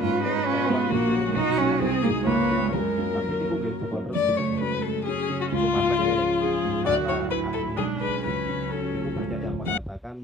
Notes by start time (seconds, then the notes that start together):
0.01 G#2 C#4 F4 B4
0.24 G#3 C#4 D#4 B4
0.46 C#4 F4
0.68 G#3 B3 C#4 B4
0.90 A#1 A#3 F#4
1.14 F#3 C#4 A#4
1.26 G#3
1.35 B1 D#4 F#4
1.58 F#3 C#4 D#4 F#4
1.80 C2 C4 G#4
2.02 G#3 A#3 D#4 F#4
2.15 G#3
2.25 C#2 A#3 B4 C#5
2.51 B3 C#4 F4
2.62 G#3
2.72 F#2 G#3 A#4
2.98 A#3 C#4 F#4
3.19 F#3
3.44 A#3 C#4 F#4
3.92 A#3 C#4 F#4
4.14 F#2 A3 D5
4.37 C#3 C#5
4.60 G#3 C#4 F#4 B4
4.82 A3 A4
5.05 F#3 C#4 F#4 G#4
5.29 C#3
5.41 F#4
5.51 C#2 G#3 F4
5.74 G#2 G#3
5.97 F3 C#4 G#4
6.20 F3 C#4
6.42 C#4 G#4
6.65 G#2
6.86 D2 F#3 F#4 D5
7.09 A2 C#5
7.31 D4 E4 F#4 B4
7.53 A3 A4
7.77 B1 G#3 D4 G#4
8.01 D4 G#4 B4
8.24 C#2 F#3 C#4 B4
8.49 C#3
8.71 C#4 F#4 A4
8.96 A3
9.18 C#2 F3
9.43 C#4 F4
9.66 F#2 A3 F#5